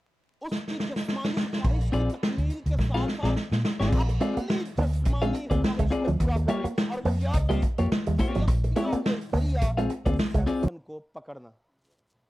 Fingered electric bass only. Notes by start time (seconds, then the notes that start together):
1.65 A#1
1.93 A#1
2.38 D2
2.66 D2
2.79 A#1
3.23 A#1
3.52 A#2
3.80 G#1
3.92 A#1
4.37 muted fingered electric bass stroke
4.78 D2
5.06 A#1
5.51 D2
5.63 muted fingered electric bass stroke
5.79 C#2
6.08 D2
6.20 D#2
6.64 muted fingered electric bass stroke
7.05 F2
7.34 C#2
7.79 F2
7.91 muted fingered electric bass stroke
8.07 D#2
8.36 G#1
8.48 A#1
8.93 muted fingered electric bass stroke
9.33 D2
9.62 A#1
10.06 D2
10.19 muted fingered electric bass stroke
10.35 C#2
10.64 D2